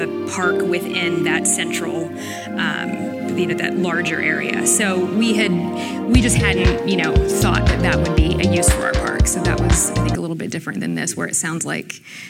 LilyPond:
<<
  \new Staff \with { instrumentName = "String machine" } { \time 4/4 \key ees \major \tempo 4 = 118 <g f' d''>1 | <aes f' c''>2.~ <aes f' c''>8 <g bes' ees''>8~ | <g bes' ees''>1 | <ees' bes' aes''>2.~ <ees' bes' aes''>8 <g' d'' g''>8~ |
<g' d'' g''>1 | }
  \new Staff \with { instrumentName = "Vibraphone" } { \time 4/4 \key ees \major r8. g'16 r8. f'8. r4. | r1 | r1 | r8 bes'4 r16 g'16 g'16 r4 c''16 r8 |
r8 c''4 r2 r8 | }
  \new Staff \with { instrumentName = "Analog polysynth" } { \time 4/4 \key ees \major <g bes d' ees' f'>8 r16 <g bes d' ees' f'>8 r16 <g bes d' ees' f'>8. <g bes d' ees' f'>8. <g bes d' ees' f'>8 <g bes d' ees' f'>8 | <aes bes c' ees' f'>8 r16 <aes bes c' ees' f'>8 r16 <aes bes c' ees' f'>8. <aes bes c' ees' f'>8. <aes bes c' ees' f'>8 <g bes c' ees' f'>8 | <g bes c' ees' f'>8 r16 <g bes c' ees' f'>8 r16 <g bes c' ees' f'>8. <g bes c' ees' f'>8 <g bes c' ees' f'>16 <g bes c' ees' f'>8 <g bes c' ees' f'>8 | <aes bes c' ees' f'>8 r16 <aes bes c' ees' f'>8 r16 <aes bes c' ees' f'>8. <aes bes c' ees' f'>8 <aes bes c' ees' f'>16 <aes bes c' ees' f'>8 <g bes d' ees' f'>8 |
<g bes d' ees' f'>8 r16 <g bes d' ees' f'>8 r16 <g bes d' ees' f'>8. <g bes d' ees' f'>8 <g bes d' ees' f'>16 <g bes d' ees' f'>8 <g bes d' ees' f'>8 | }
  \new Staff \with { instrumentName = "Fingered electric bass" } { \clef bass \time 4/4 \key ees \major r1 | r1 | r1 | bes,,8 ees,16 r4. r16 bes,,4 ees,16 r16 |
ees,8 g,16 r4. r16 bes,,16 bes,,16 r8 bes,,8 | }
  \new DrumStaff \with { instrumentName = "Drums" } \drummode { \time 4/4 r4 r4 r4 r4 | r4 r4 r4 r4 | r4 r4 r4 r4 | <cymc hh bd>16 hh16 hho16 hh16 <hc hh bd>16 hh16 hho16 hh16 <hh bd>16 hh16 hho16 hh16 <hc hh bd>16 hh16 hho16 hh16 |
<hh bd>16 hh16 hho16 hh16 <hc hh bd>16 hh16 <hc hho bd>16 hh16 <hh bd>16 hh16 hho16 hh16 <hc hh bd>16 hh16 hho16 hh16 | }
>>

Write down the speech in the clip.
a park within that central, um, you know, that larger area. So we had, we just hadn't, you know, thought that that would be a use for our park. So that was, I think, a little bit different than this, where it sounds like